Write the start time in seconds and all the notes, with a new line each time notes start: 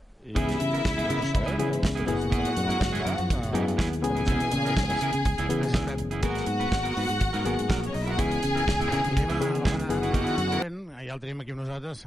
0.35 C#2 E3 B3 C#4 E4 G#4 E5, kick, closed hi-hat
0.49 snare, closed hi-hat
0.60 C#3, muted clean electric guitar stroke, closed hi-hat
0.73 B3 E4 A#4, closed hi-hat
0.85 C#2, muted clean electric guitar stroke, kick, snare
0.97 B3 E4 G#4, closed hi-hat
1.09 C#3 B3 E4 A#4, closed hi-hat
1.22 C#3, muted clean electric guitar stroke, closed hi-hat
1.33 C#2, muted clean electric guitar stroke, kick, closed hi-hat
1.46 C#2 B3 E4 G#4, closed hi-hat
1.58 C#3 E3 B3 C#4 E4 G#4, closed hi-hat
1.71 muted clean electric guitar stroke, closed hi-hat
1.82 C#2, muted clean electric guitar stroke, kick, snare
1.95 B3 E4 G#4, closed hi-hat
2.06 F#1 F#3 B3 E4 F#4 G#4 F#5, closed hi-hat
2.19 muted clean electric guitar stroke, closed hi-hat
2.30 B3 E4 G#4, kick, closed hi-hat
2.45 closed hi-hat
2.57 F#2, closed hi-hat
2.68 B3 E4 A#4, closed hi-hat
2.80 F#1, muted clean electric guitar stroke, kick, snare
2.93 B3 E4 G#4, closed hi-hat
3.03 F#2 B3 E4 A#4, closed hi-hat
3.16 F#2, muted clean electric guitar stroke, closed hi-hat
3.30 F#1, kick, closed hi-hat
3.42 F#1, muted clean electric guitar stroke, closed hi-hat
3.53 F#2 F#3 B3 E4 G#4, closed hi-hat
3.66 muted clean electric guitar stroke, closed hi-hat
3.77 D#2 B3 E4 G#4, kick, snare
3.90 muted clean electric guitar stroke, closed hi-hat
4.02 C#2 E3 B3 C#4 G#4 G#5, muted clean electric guitar stroke, closed hi-hat
4.15 B3 E4 G#4, closed hi-hat
4.26 B3 E4 G#4, kick, closed hi-hat
4.40 closed hi-hat
4.51 C#3, muted clean electric guitar stroke, closed hi-hat
4.65 B3 E4 A#4, closed hi-hat
4.77 C#2, kick, snare
4.89 B3 E4 G#4, closed hi-hat
5.01 C#3 B3 E4 A#4, closed hi-hat
5.13 C#3, muted clean electric guitar stroke, closed hi-hat
5.25 C#2, muted clean electric guitar stroke, kick, closed hi-hat
5.38 C#2 B3 E4 G#4, closed hi-hat
5.49 C#3 E3 B3 C#4 E4 G#4, closed hi-hat
5.63 muted clean electric guitar stroke, closed hi-hat
5.73 C#2 B3 E4 G#4, kick, snare
5.87 muted clean electric guitar stroke, closed hi-hat
5.98 F#1, muted clean electric guitar stroke, closed hi-hat
6.11 B3 E4 G#4, closed hi-hat
6.21 G#1 F#3 A#3 B3 F#4 G#4 A#4 F#5, kick, closed hi-hat
6.35 snare, closed hi-hat
6.46 G#2, muted clean electric guitar stroke, closed hi-hat
6.60 B3 F#4 B4, closed hi-hat
6.71 G#1, muted clean electric guitar stroke, kick, snare
6.83 B3 F#4 A#4, closed hi-hat
6.96 G#2 B3 F#4 B4, open hi-hat
7.08 G#2, muted clean electric guitar stroke, closed hi-hat
7.20 G#1, muted clean electric guitar stroke, kick, closed hi-hat
7.33 G#2 B3 F#4 A#4, closed hi-hat
7.44 G#1 F#3 A#3 B3 F#4 G#4 A#4, closed hi-hat
7.57 G#2, muted clean electric guitar stroke, closed hi-hat
7.68 A#1 B3 F#4 A#4, kick, snare
7.83 C#4 C#5, muted clean electric guitar stroke, closed hi-hat
7.93 B1 D#4 D#5, muted clean electric guitar stroke, open hi-hat
8.03 E4 A#4 E5
8.07 B3 F#4 F#5, closed hi-hat
8.17 C#2 E3 B3 C#4 E4 G#4 G#5, kick, closed hi-hat
8.31 closed hi-hat
8.43 C#3, closed hi-hat
8.55 B3 E4 A#4, closed hi-hat
8.66 C#2, muted clean electric guitar stroke, kick, snare
8.79 B3 E4 G#4, closed hi-hat
8.91 C#3 B3 E4 A#4, closed hi-hat
9.04 C#3, muted clean electric guitar stroke, closed hi-hat
9.15 C#2, muted clean electric guitar stroke, kick, closed hi-hat
9.28 C#2 B3 E4 G#4, closed hi-hat
9.39 C#3 E3 B3 C#4 E4 G#4, closed hi-hat
9.53 muted clean electric guitar stroke, closed hi-hat
9.64 C#2 B3 E4 G#4, kick, snare
9.77 muted clean electric guitar stroke, closed hi-hat
9.89 F#1 F#3 B3 E4 F#4 G#4 F#5, muted clean electric guitar stroke, closed hi-hat
10.02 B3 E4 G#4, closed hi-hat
10.13 B3 E4 G#4, kick, closed hi-hat
10.27 closed hi-hat
10.38 F#2, muted clean electric guitar stroke, closed hi-hat
10.52 B3 E4 A#4, closed hi-hat